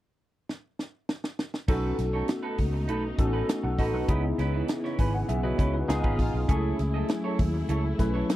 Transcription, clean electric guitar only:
1.68 1.96 D#4 medium
1.68 1.96 A4 medium
1.68 1.96 B4 loud
1.98 muted clean electric guitar stroke soft
2.13 2.27 D#4 medium
2.13 2.27 A4 medium
2.13 2.26 C#5 medium
2.28 muted clean electric guitar stroke soft
2.43 2.57 D#4 medium
2.43 2.58 A4 medium
2.43 2.58 B4 medium
2.58 muted clean electric guitar stroke soft
2.73 muted clean electric guitar stroke soft
2.88 3.05 D#4 medium
2.88 3.03 A4 medium
2.88 3.02 B4 medium
3.03 muted clean electric guitar stroke soft
3.18 muted clean electric guitar stroke soft
3.33 3.47 D#4 soft
3.33 3.47 A4 soft
3.33 3.46 B4 medium
3.48 muted clean electric guitar stroke soft
3.63 muted clean electric guitar stroke soft
3.78 3.94 D#4 medium
3.78 3.93 A4 medium
3.78 3.92 B4 medium
3.93 4.07 D#4 soft
3.93 4.07 A4 soft
3.93 4.07 B4 medium
4.08 4.25 C#4 medium
4.08 4.23 E4 medium
4.08 4.22 B4 medium
4.24 muted clean electric guitar stroke soft
4.38 4.52 C#4 medium
4.38 4.52 E4 medium
4.38 4.52 B4 medium
4.54 4.67 C#4 soft
4.54 4.67 E4 medium
4.54 4.67 B4 medium
4.69 muted clean electric guitar stroke soft
4.84 4.97 C#4 soft
4.84 4.97 E4 medium
4.84 4.97 C#5 medium
4.99 5.16 C#4 medium
4.99 5.13 E4 medium
4.99 5.12 B4 medium
5.13 muted clean electric guitar stroke soft
5.29 muted clean electric guitar stroke soft
5.43 5.57 C#4 soft
5.43 5.57 E4 soft
5.43 5.57 B4 medium
5.58 5.75 C#4 medium
5.58 5.73 E4 loud
5.58 5.72 B4 medium
5.74 muted clean electric guitar stroke soft
5.88 muted clean electric guitar stroke soft
6.04 6.17 C#4 medium
6.04 6.18 F4 medium
6.04 6.18 B4 medium
6.18 muted clean electric guitar stroke soft
6.34 muted clean electric guitar stroke soft
6.49 6.76 E4 medium
6.49 6.77 A4 medium
6.49 6.77 C#5 medium
6.79 muted clean electric guitar stroke soft
6.94 7.08 E4 medium
6.94 7.08 A4 medium
6.94 7.07 D#5 medium
7.09 muted clean electric guitar stroke soft
7.24 7.38 E4 medium
7.24 7.39 A4 medium
7.24 7.39 C#5 medium
7.39 muted clean electric guitar stroke soft
7.54 muted clean electric guitar stroke soft
7.69 7.86 E4 medium
7.69 7.83 A4 medium
7.69 7.83 C#5 medium
7.84 muted clean electric guitar stroke soft
7.99 muted clean electric guitar stroke soft
8.14 8.28 E4 medium
8.14 8.28 A4 medium
8.14 8.27 C#5 medium
8.29 muted clean electric guitar stroke soft

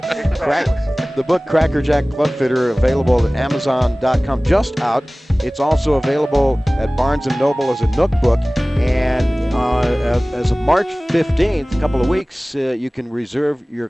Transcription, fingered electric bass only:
0.25 0.33 E1 loud
0.67 0.91 G#1 medium
1.61 2.09 B1 loud
2.78 2.86 A1 loud
2.88 3.12 E2 loud
3.19 3.43 D2 loud
4.14 4.62 A1 loud
5.30 5.38 F#1 loud
5.72 5.96 G#1 loud
6.35 6.59 A1 loud
6.67 7.15 E1 loud
7.83 7.91 G#1 loud
7.93 8.17 G1 medium
8.25 8.49 A#1 loud
8.57 8.80 F1 loud
8.87 9.11 G1 loud
9.20 9.59 A1 loud
9.72 10.19 B1 medium
10.45 10.69 A1 medium
11.41 11.56 F#1 medium
11.72 12.11 G#1 medium

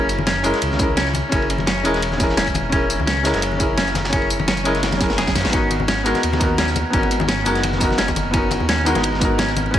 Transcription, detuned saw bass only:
0.00 0.52 F#1 loud
0.62 1.22 C#2 medium
1.32 1.83 F#1 loud
1.85 2.98 E1 medium
2.99 3.33 C#2 medium
3.34 4.29 F#1 medium
4.30 5.34 F#1 medium
5.36 5.46 F#2 medium
5.45 5.52 G#1 medium
5.53 6.14 G#1 loud
6.23 6.84 D#2 medium
6.93 7.45 G#1 medium
7.46 8.59 F#1 medium
8.61 8.94 D#2 medium
8.96 9.78 G#1 medium

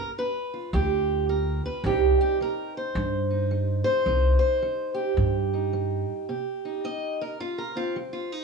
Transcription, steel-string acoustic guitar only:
0.00 0.13 G2 medium
0.18 0.70 G3 medium
0.18 0.73 B4 medium
0.54 1.82 F4 soft
0.73 1.25 D3 medium
0.73 1.29 G4 medium
1.29 1.80 G3 medium
1.29 1.64 A#4 medium
1.66 1.85 B4 medium
1.84 2.36 C3 medium
1.84 2.40 G3 soft
1.84 5.35 C4 soft
1.84 3.30 D#4 soft
1.84 2.20 G4 medium
2.21 2.41 G4 medium
2.41 2.92 G3 medium
2.41 2.76 A#4 medium
2.77 3.83 C5 medium
2.95 3.47 G2 medium
3.30 4.08 D#4 soft
3.51 4.02 G3 medium
3.84 4.38 C5 loud
4.08 4.59 C3 medium
4.08 5.52 D#4 soft
4.39 4.94 C5 medium
4.62 5.14 G3 medium
4.94 6.28 G4 medium
5.17 5.69 G2 medium
5.54 6.27 D#4 soft
5.73 6.25 G3 medium
6.29 6.80 C3 medium
6.29 7.21 G4 soft
6.65 7.40 D#4 soft
6.84 7.36 G3 medium
6.84 7.21 D#5 medium
7.21 7.40 A#4 medium
7.40 7.91 G2 medium
7.40 7.59 F4 medium
7.58 7.77 A#4 medium
7.75 8.43 C4 soft
7.75 7.95 F4 medium
7.96 8.43 G3 medium
8.13 8.32 F4 medium
8.32 8.43 D#4 medium

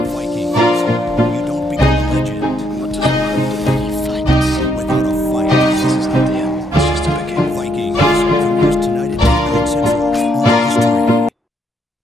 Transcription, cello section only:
0.56 0.64 A#2 soft
0.88 0.96 A#2 soft
1.18 1.26 A#2 soft
1.80 1.88 C3 soft
2.11 2.19 C3 soft
2.42 2.50 C3 soft
3.04 3.12 C3 soft
3.35 3.43 C3 soft
3.66 3.74 C3 soft
4.29 4.37 C3 medium
4.59 4.67 C3 soft
4.90 4.98 C3 soft
5.52 5.60 C3 medium
5.83 5.91 C3 soft
6.14 6.22 C3 soft
6.75 6.83 D3 medium
7.06 7.14 D3 soft
7.38 7.46 D3 soft
8.00 8.08 D3 medium
8.30 8.38 D3 soft
8.61 8.69 D3 soft
9.23 9.31 A#2 medium
9.53 9.61 A#2 soft
9.84 9.92 A#2 soft
10.46 10.54 A#2 medium
10.77 10.85 A#2 soft
11.08 11.16 A#2 soft

